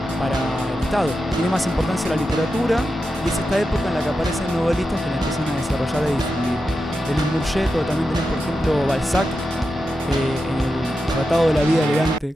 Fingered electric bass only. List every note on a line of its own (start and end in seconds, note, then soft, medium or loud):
0.09 0.32 A1 medium
0.34 0.56 A1 medium
0.58 0.81 A1 medium
0.83 1.05 A1 medium
1.08 1.30 E1 medium
1.32 1.54 A1 medium
1.57 1.79 A1 medium
1.81 2.03 A1 medium
2.05 2.28 A1 medium
2.30 2.52 A1 medium
2.55 2.77 A1 medium
2.78 3.01 A1 medium
3.02 3.25 E1 medium
3.27 3.49 A1 medium
3.52 3.78 D2 medium
3.76 3.98 E1 medium
4.00 4.22 E1 medium
4.24 4.47 E1 medium
4.48 4.71 E1 medium
4.73 4.96 E1 medium
4.97 5.20 B1 medium
5.22 5.44 E1 medium
5.45 5.68 E1 medium
5.70 5.93 E1 medium
5.95 6.17 E1 medium
6.19 6.42 E1 medium
6.43 6.66 E1 medium
6.68 6.91 E1 medium
6.92 7.15 B1 medium
7.17 7.40 E1 medium
7.41 7.64 E1 medium
7.67 7.89 E1 medium
7.90 8.13 E1 medium
8.15 8.37 E1 medium
8.39 8.61 E1 medium
8.64 8.86 E1 medium
8.89 9.11 B1 medium
9.14 9.36 E1 medium
9.36 9.59 E1 medium
9.62 9.84 E1 medium
9.86 10.08 E1 medium
10.11 10.33 E1 medium
10.35 10.57 E1 medium
10.60 10.82 E1 medium
10.82 11.05 B1 medium
11.09 11.31 E1 medium
11.32 11.59 E1 medium
11.57 11.75 D2 medium
11.81 11.99 A2 medium
12.06 12.18 D2 medium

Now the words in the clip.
para el Estado. Tiene más importancia la literatura y es esta época en la que aparecen novelistas que la empiezan a desarrollar y difundir. Tenés Murger, pero también tenés, por ejemplo, Balzac eh, en el Tratado de la Vida Elegante.